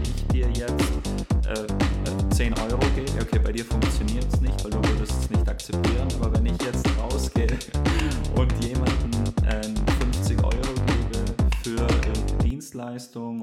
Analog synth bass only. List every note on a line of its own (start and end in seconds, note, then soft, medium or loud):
0.05 0.36 D1 medium
0.43 0.59 A1 loud
0.68 0.99 D2 loud
1.05 1.22 G1 loud
1.31 1.39 G1 loud
1.69 2.08 G1 loud
2.06 2.37 G2 medium
2.45 2.61 D1 loud
2.70 3.00 G1 loud
3.07 3.24 G1 medium
3.33 3.41 C2 loud
3.71 4.09 C2 loud
4.08 4.39 G1 medium
4.47 4.63 G1 loud
4.72 5.02 C2 loud
5.09 5.26 C2 medium
5.34 5.43 F2 loud
5.73 6.11 F2 loud
6.10 6.41 F1 medium
6.48 6.56 F2 medium
6.73 6.81 C2 loud
7.10 7.27 C2 medium
7.36 7.44 D2 medium
7.74 8.13 D2 loud
8.11 8.42 D1 medium
8.50 8.66 A1 loud
8.75 9.06 D2 loud
9.13 9.29 G1 loud
9.38 9.46 G1 loud
9.76 10.15 G1 loud
10.13 10.44 G2 loud
10.51 10.68 D1 loud
10.77 11.07 G1 loud
11.14 11.31 G1 loud
11.39 11.48 C2 loud
11.77 12.16 C2 loud
12.15 12.46 G1 loud